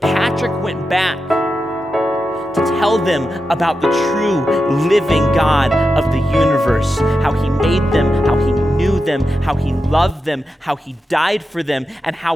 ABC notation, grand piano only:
X:1
M:4/4
L:1/16
Q:1/4=95
K:F#m
V:1 name="Grand piano"
[EFAc]6 z2 [EFAe]3 z [EFAc]3 z | [C^EGc]6 z2 [CEGB]3 z [CEGc]3 z | [Cc]4 [Ee]4 [Cc]4 [A,A]4 | [G,G]2 G2 [G,G]8- [G,G]2 z2 |]
V:2 name="Grand piano" clef=bass
[F,,C,]16 | [^E,,^E,]16 | [G,A,E]6 z8 z2 | z2 [G,C^E]2 z12 |]